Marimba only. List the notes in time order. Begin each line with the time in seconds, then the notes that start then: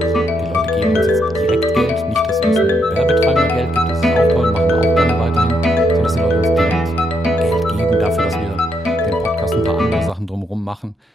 0.01 D5
0.28 E5
0.55 E5
0.68 B4
0.82 D5
0.95 A4
1.09 B4
1.35 D5
1.49 G4
1.63 D5
1.89 E5
2.16 E5
2.29 B4
2.43 D5
2.56 A4
2.69 B4
2.96 E5
3.09 A4
3.23 E5
3.50 F#5
3.76 F#5
3.89 D5
4.03 E5
4.16 B4
4.30 D5
4.56 E5
4.69 A4
4.83 E5
5.09 F#5
5.36 F#5
5.50 D5
5.63 E5
5.77 B4
5.90 D5
6.17 E5
6.31 A4
6.44 E5
6.71 F#5
6.98 F#5
7.11 D5
7.25 E5
7.38 B4
7.52 D5
7.79 E5
7.93 A4
8.06 E5
8.33 F#5
8.59 F#5
8.72 D5
8.85 E5
8.99 B4
9.12 D5
9.25 E5
9.38 D5
9.52 G4
9.66 D5
9.92 E5